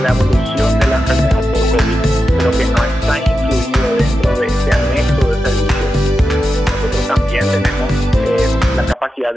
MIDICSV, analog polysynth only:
0, 0, Header, 1, 2, 480
1, 0, Start_track
1, 0, Key_signature, 0, "minor"
1, 0, Tempo, 487805
1, 326, Time_signature, 4, 2, 24, 8
1, 8784, End_track
2, 0, Start_track
2, 0, Title_t, "Analog polysynth"
2, 0, Program_c, 0, 90
2, 84, Note_on_c, 0, 62, 81
2, 84, Note_on_c, 0, 67, 80
2, 85, Note_on_c, 0, 45, 88
2, 85, Note_on_c, 0, 60, 83
2, 85, Note_on_c, 0, 72, 98
2, 296, Note_off_c, 0, 45, 0
2, 296, Note_off_c, 0, 60, 0
2, 296, Note_off_c, 0, 62, 0
2, 296, Note_off_c, 0, 67, 0
2, 296, Note_off_c, 0, 72, 0
2, 325, Note_on_c, 0, 45, 102
2, 325, Note_on_c, 0, 52, 92
2, 325, Note_on_c, 0, 57, 92
2, 325, Note_on_c, 0, 60, 91
2, 325, Note_on_c, 0, 64, 115
2, 1016, Note_off_c, 0, 45, 0
2, 1016, Note_off_c, 0, 52, 0
2, 1016, Note_off_c, 0, 57, 0
2, 1016, Note_off_c, 0, 60, 0
2, 1017, Note_off_c, 0, 64, 0
2, 1045, Note_on_c, 0, 45, 85
2, 1045, Note_on_c, 0, 52, 80
2, 1045, Note_on_c, 0, 57, 81
2, 1045, Note_on_c, 0, 60, 80
2, 1045, Note_on_c, 0, 64, 95
2, 1174, Note_off_c, 0, 45, 0
2, 1174, Note_off_c, 0, 52, 0
2, 1174, Note_off_c, 0, 57, 0
2, 1174, Note_off_c, 0, 60, 0
2, 1174, Note_off_c, 0, 64, 0
2, 1766, Note_on_c, 0, 45, 80
2, 1766, Note_on_c, 0, 52, 75
2, 1766, Note_on_c, 0, 57, 73
2, 1766, Note_on_c, 0, 60, 74
2, 1766, Note_on_c, 0, 64, 88
2, 2217, Note_off_c, 0, 45, 0
2, 2217, Note_off_c, 0, 52, 0
2, 2217, Note_off_c, 0, 57, 0
2, 2217, Note_off_c, 0, 60, 0
2, 2217, Note_off_c, 0, 64, 0
2, 2245, Note_on_c, 0, 45, 98
2, 2245, Note_on_c, 0, 52, 91
2, 2245, Note_on_c, 0, 57, 95
2, 2245, Note_on_c, 0, 60, 93
2, 2245, Note_on_c, 0, 64, 112
2, 2937, Note_off_c, 0, 45, 0
2, 2937, Note_off_c, 0, 52, 0
2, 2937, Note_off_c, 0, 57, 0
2, 2937, Note_off_c, 0, 60, 0
2, 2937, Note_off_c, 0, 64, 0
2, 2965, Note_on_c, 0, 45, 89
2, 2965, Note_on_c, 0, 52, 81
2, 2965, Note_on_c, 0, 57, 79
2, 2965, Note_on_c, 0, 60, 82
2, 2965, Note_on_c, 0, 64, 96
2, 3094, Note_off_c, 0, 45, 0
2, 3094, Note_off_c, 0, 52, 0
2, 3094, Note_off_c, 0, 57, 0
2, 3094, Note_off_c, 0, 60, 0
2, 3094, Note_off_c, 0, 64, 0
2, 3685, Note_on_c, 0, 45, 81
2, 3685, Note_on_c, 0, 52, 75
2, 3685, Note_on_c, 0, 60, 74
2, 3685, Note_on_c, 0, 64, 90
2, 3686, Note_on_c, 0, 57, 76
2, 4137, Note_off_c, 0, 45, 0
2, 4137, Note_off_c, 0, 52, 0
2, 4137, Note_off_c, 0, 57, 0
2, 4137, Note_off_c, 0, 60, 0
2, 4137, Note_off_c, 0, 64, 0
2, 4166, Note_on_c, 0, 43, 100
2, 4166, Note_on_c, 0, 59, 95
2, 4166, Note_on_c, 0, 62, 94
2, 4166, Note_on_c, 0, 67, 94
2, 4166, Note_on_c, 0, 71, 114
2, 4857, Note_off_c, 0, 43, 0
2, 4857, Note_off_c, 0, 59, 0
2, 4857, Note_off_c, 0, 62, 0
2, 4857, Note_off_c, 0, 67, 0
2, 4857, Note_off_c, 0, 71, 0
2, 4885, Note_on_c, 0, 59, 79
2, 4885, Note_on_c, 0, 62, 81
2, 4885, Note_on_c, 0, 71, 95
2, 4886, Note_on_c, 0, 43, 89
2, 4886, Note_on_c, 0, 67, 80
2, 5014, Note_off_c, 0, 43, 0
2, 5014, Note_off_c, 0, 59, 0
2, 5014, Note_off_c, 0, 62, 0
2, 5014, Note_off_c, 0, 67, 0
2, 5014, Note_off_c, 0, 71, 0
2, 5606, Note_on_c, 0, 43, 78
2, 5606, Note_on_c, 0, 59, 73
2, 5606, Note_on_c, 0, 62, 75
2, 5606, Note_on_c, 0, 67, 73
2, 5606, Note_on_c, 0, 71, 88
2, 6057, Note_off_c, 0, 43, 0
2, 6057, Note_off_c, 0, 59, 0
2, 6057, Note_off_c, 0, 62, 0
2, 6057, Note_off_c, 0, 67, 0
2, 6057, Note_off_c, 0, 71, 0
2, 6087, Note_on_c, 0, 43, 101
2, 6087, Note_on_c, 0, 59, 91
2, 6087, Note_on_c, 0, 62, 95
2, 6087, Note_on_c, 0, 67, 91
2, 6087, Note_on_c, 0, 71, 110
2, 6777, Note_off_c, 0, 59, 0
2, 6778, Note_off_c, 0, 43, 0
2, 6778, Note_off_c, 0, 62, 0
2, 6778, Note_off_c, 0, 67, 0
2, 6778, Note_off_c, 0, 71, 0
2, 6806, Note_on_c, 0, 43, 89
2, 6806, Note_on_c, 0, 59, 80
2, 6806, Note_on_c, 0, 62, 80
2, 6806, Note_on_c, 0, 67, 82
2, 6806, Note_on_c, 0, 71, 98
2, 6935, Note_off_c, 0, 43, 0
2, 6935, Note_off_c, 0, 59, 0
2, 6935, Note_off_c, 0, 62, 0
2, 6935, Note_off_c, 0, 67, 0
2, 6935, Note_off_c, 0, 71, 0
2, 7286, Note_on_c, 0, 67, 90
2, 7287, Note_on_c, 0, 43, 98
2, 7287, Note_on_c, 0, 59, 89
2, 7287, Note_on_c, 0, 62, 90
2, 7287, Note_on_c, 0, 71, 110
2, 7737, Note_off_c, 0, 43, 0
2, 7737, Note_off_c, 0, 67, 0
2, 7738, Note_off_c, 0, 59, 0
2, 7738, Note_off_c, 0, 62, 0
2, 7738, Note_off_c, 0, 71, 0
2, 7767, Note_on_c, 0, 59, 89
2, 7767, Note_on_c, 0, 67, 83
2, 7768, Note_on_c, 0, 62, 81
2, 7768, Note_on_c, 0, 71, 101
2, 7978, Note_off_c, 0, 59, 0
2, 7978, Note_off_c, 0, 62, 0
2, 7978, Note_off_c, 0, 67, 0
2, 7978, Note_off_c, 0, 71, 0
2, 8007, Note_on_c, 0, 52, 93
2, 8007, Note_on_c, 0, 57, 93
2, 8007, Note_on_c, 0, 60, 93
2, 8008, Note_on_c, 0, 45, 100
2, 8008, Note_on_c, 0, 64, 110
2, 8698, Note_off_c, 0, 45, 0
2, 8698, Note_off_c, 0, 52, 0
2, 8698, Note_off_c, 0, 57, 0
2, 8698, Note_off_c, 0, 60, 0
2, 8698, Note_off_c, 0, 64, 0
2, 8727, Note_on_c, 0, 45, 88
2, 8727, Note_on_c, 0, 52, 82
2, 8727, Note_on_c, 0, 57, 81
2, 8727, Note_on_c, 0, 60, 81
2, 8727, Note_on_c, 0, 64, 97
2, 8784, Note_off_c, 0, 45, 0
2, 8784, Note_off_c, 0, 52, 0
2, 8784, Note_off_c, 0, 57, 0
2, 8784, Note_off_c, 0, 60, 0
2, 8784, Note_off_c, 0, 64, 0
2, 8784, End_track
0, 0, End_of_file